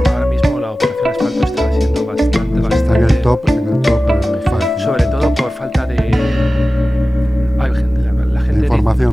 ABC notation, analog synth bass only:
X:1
M:4/4
L:1/16
Q:"Swing 16ths" 1/4=79
K:Clyd
V:1 name="Analog synth bass" clef=bass
B,,,2 z6 ^C,,2 z B,,, G,,,2 C,,2 | C,, z C, C, C,,2 z E,, z2 C,,2 z2 C,,2 | B,,,16 |]